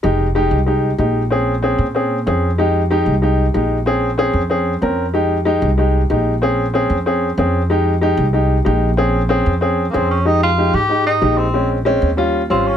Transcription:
<<
  \new Staff \with { instrumentName = "Grand piano" } { \time 4/4 \key f \minor \tempo 4 = 188 <aes ees' g'>8 r8 <aes ees' g'>8 r8 <aes ees' g'>8 r8 <aes ees' g'>8 r8 | <c' des' aes'>8 r8 <c' des' aes'>8 r8 <c' des' aes'>8 r8 <c' des' aes'>8 r8 | <aes ees' g'>8 r8 <aes ees' g'>8 r8 <aes ees' g'>8 r8 <aes ees' g'>8 r8 | <c' des' aes'>8 r8 <c' des' aes'>8 r8 <c' des' aes'>8 r8 <c' des' bes'>8 r8 |
<aes ees' g'>8 r8 <aes ees' g'>8 r8 <aes ees' g'>8 r8 <aes ees' g'>8 r8 | <c' des' aes'>8 r8 <c' des' aes'>8 r8 <c' des' aes'>8 r8 <c' des' aes'>8 r8 | <aes ees' g'>8 r8 <aes ees' g'>8 r8 <aes ees' g'>8 r8 <aes ees' g'>8 r8 | <c' des' aes'>8 r8 <c' des' aes'>8 r8 <c' des' aes'>8 r8 <c' des' aes'>8 r8 |
<aes ees' g'>8 r8 <aes ees' g'>8 r8 <aes ees' g'>8 r8 <aes ees' g'>8 r8 | <aes c' des'>8 r8 <aes c' des'>8 r8 <g des' f'>8 r8 <g des' f'>8 r8 | }
  \new Staff \with { instrumentName = "Tenor saxophone" } { \time 4/4 \key f \minor r1 | r1 | r1 | r1 |
r1 | r1 | r1 | r2 r8. r32 bes32 c'8 des'8 |
ees'8 f'4 g'4 ees'4 c'8~ | c'8 r2 r8 c'8 des'8 | }
  \new Staff \with { instrumentName = "Upright bass" } { \clef bass \time 4/4 \key f \minor f,,4. c,4. bes,,4~ | bes,,4. bes,4. f,4~ | f,4. c,4. bes,,4~ | bes,,4. f,4. f,4~ |
f,4. c,4. bes,,4~ | bes,,4. f,4. f,4~ | f,4. c,4. bes,,4~ | bes,,4. f,4. f,4~ |
f,4. aes,4. bes,,4~ | bes,,4. ees,4. aes,,4 | }
>>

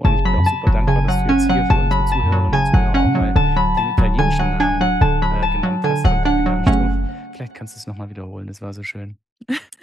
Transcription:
<<
  \new Staff \with { instrumentName = "Harp" } { \time 4/4 \key fis \minor \tempo 4 = 145 a''8 b''8 a''4 gis''8 fis''8 gis''8 fis''8 | a''8 b''8 a''4 gis''8 fis''8 fis''4 | a''8 b''8 a''4 gis''8 fis''8 gis''8 fis''8 | a''8 b''8 a''4 gis''8 fis''8 fis''4 |
fis''8 r2. r8 | }
  \new Staff \with { instrumentName = "Synth pluck" } { \clef bass \time 4/4 \key fis \minor cis8 fis4 fis8 cis8 fis8 cis'8 fis8 | cis8 fis4 fis8 cis8 fis8 cis'8 fis8 | d8 fis4 fis8 d8 fis8 d'8 fis8 | d8 fis4 fis8 d8 fis8 d'8 fis8 |
<cis fis a cis'>8 r2. r8 | }
  \new Staff \with { instrumentName = "808-style bass" } { \clef bass \time 4/4 \key fis \minor fis,,8. fis,16 r8 fis,,2~ fis,,8 | fis,,4~ fis,,16 fis,8~ fis,32 fis,,8~ fis,,32 fis,,8. cis16. fis,,16. | d,,4 r8 d,,2~ d,,8 | d,,4. r4 d,,4. |
fis,,4 r2. | }
>>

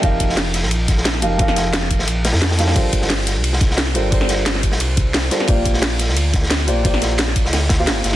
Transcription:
<<
  \new Staff \with { instrumentName = "Felt piano" } { \time 4/4 \key g \minor \tempo 4 = 176 <f ees' g' bes' f''>2.~ <f ees' g' bes' f''>8 <f ees' g' bes' f''>8 | <f ees' g' bes' f''>2.~ <f ees' g' bes' f''>8 <f ees' g' bes' f''>8 | <g d' f' a' bes' c''>2.~ <g d' f' a' bes' c''>8 <g d' f' a' bes' c''>8 | <g d' f' a' bes' c''>2.~ <g d' f' a' bes' c''>8 <g d' f' a' bes' c''>8 |
<bes f' g' c'' d''>2.~ <bes f' g' c'' d''>8 <bes f' g' c'' d''>8 | <bes f' g' c'' d''>2~ <bes f' g' c'' d''>8. <bes f' g' c'' f''>16 r4 | }
  \new Staff \with { instrumentName = "Sub bass" } { \clef bass \time 4/4 \key g \minor f,,4.~ f,,16 bes,,4.~ bes,,16 f,,8~ | f,,4.~ f,,16 bes,,4 f,4~ f,16 | g,,4.~ g,,16 c,4.~ c,16 g,,8~ | g,,4.~ g,,16 c,4.~ c,16 r8 |
bes,,4.~ bes,,16 d,4.~ d,16 bes,,8~ | bes,,4.~ bes,,16 d,4~ d,16 g,,8 g,,8 | }
  \new DrumStaff \with { instrumentName = "Drums" } \drummode { \time 4/4 <hh bd cymr>8 <hh bd cymr>16 sn16 <hh hho sn>8 <hh cymr sn>16 sn16 <hh cymr>8 <hh bd cymr sn>16 sn16 <hh cymr sn>16 sn16 <hh cymr>8 | <hh bd cymr>16 sn16 <hh cymr sn>8 <hh cymr sn>16 sn16 <hh bd cymr>16 sn16 <hh cymr>8 <hh hho sn>16 <hho sn>16 <hh hho sn>16 <hho sn>16 <hh hho sn>16 <hho sn>16 | <hh bd cymr>8 <hh bd cymr>16 sn16 <hh hho cymr sn>8 <hh cymr sn>8 <hh cymr>16 sn16 <hh bd cymr sn>16 sn16 <hh cymr sn>16 sn16 <hh cymr>8 | <hh bd cymr>16 sn16 <hh cymr sn>8 <hh cymr sn>16 sn16 <hh bd cymr>16 sn16 <hh cymr>8 <hh bd cymr>8 <hh cymr sn>16 sn16 <hh cymr sn>16 <cymr sn>16 |
<hh bd cymr>8 <hh bd cymr>16 sn16 <hh hho cymr sn>8 <hh cymr sn>16 sn16 <hh cymr>8 <hh bd cymr sn>16 sn16 <hh cymr sn>16 sn16 <hh cymr>8 | <hh bd cymr>16 sn16 <hh cymr sn>8 <hh cymr sn>16 sn16 <hh bd cymr>16 sn16 <hh hho cymr sn>8 <hh hho bd sn>8 <hh cymr sn>16 sn16 <hh cymr sn>8 | }
>>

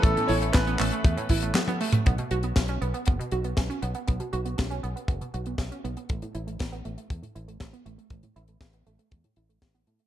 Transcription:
<<
  \new Staff \with { instrumentName = "Grand piano" } { \time 4/4 \key a \mixolydian \tempo 4 = 119 a'8 cis''8 b'2~ b'8 r8 | r1 | r1 | r1 |
r1 | }
  \new Staff \with { instrumentName = "String section" } { \time 4/4 \key a \mixolydian <e a b cis' a'>1 | r1 | r1 | r1 |
r1 | }
  \new Staff \with { instrumentName = "Synth arpeggio sound" } { \time 4/4 \key a \mixolydian a16 a,16 e'16 a16 b16 b16 a16 a16 a16 a,16 e'16 a16 b16 b16 a16 a16 | b16 b,16 fis'16 b16 cis'16 cis'16 b16 b16 b16 b,16 fis'16 b16 cis'16 cis'16 b16 b16 | b16 b,16 fis'16 b16 cis'16 cis'16 b16 b16 b16 b,16 fis'16 b16 cis'16 cis'16 b16 b16 | a16 a,16 e'16 a16 b16 b16 a16 a16 a16 a,16 e'16 a16 b16 b16 a16 a16 |
a16 a,16 e'16 a16 b16 b16 a16 a16 a16 a,16 e'16 a16 b16 b16 a16 a16 | }
  \new Staff \with { instrumentName = "Fingered electric bass" } { \clef bass \time 4/4 \key a \mixolydian a,,8 a,,8 a,,8 a,,8 e,8 a,,8 r4 | b,,8 b,,8 b,,8 b,,8 fis,,8 b,,8 b,,8 b,,8 | b,,8 b,,8 b,,8 b,,8 fis,,8 b,,8 b,,8 b,,8 | a,,8 a,,8 a,,8 a,,8 e,8 a,,8 a,,8 a,,8 |
a,,8 a,,8 a,,8 a,,8 e,8 a,,8 a,,8 a,8 | }
  \new DrumStaff \with { instrumentName = "Drums" } \drummode { \time 4/4 <hh bd>16 hh16 hho16 hh16 <hc hh bd sn>16 hh16 <hc hho>16 hh16 <hh bd>16 hh16 <hho bd>16 hh16 <hc hh sn tommh>16 <hh tommh>16 hho16 <hh toml>16 | <hh bd>16 hh16 hh16 hh16 <hh bd sn>16 hh16 hh16 hh16 <hh bd>16 hh16 hh16 hh16 <hh bd sn>16 hh16 hh16 hh16 | <hh bd>16 hh16 hh16 hh16 <hh bd sn>16 hh16 hh16 hh16 <hh bd>16 hh16 hh16 hh16 <hh bd sn>16 hh16 hh16 hh16 | <hh bd>16 hh16 hh16 hh16 <hh bd sn>16 hh16 hh16 hh16 <hh bd>16 hh16 hh16 hh16 <hh bd sn>16 hh16 hh16 hh16 |
<hh bd>16 hh16 hh16 hh16 <hh bd sn>16 hh16 hh16 hh16 <hh bd>16 hh16 hh16 hh16 <hh bd sn>16 hh16 hh16 hh16 | }
>>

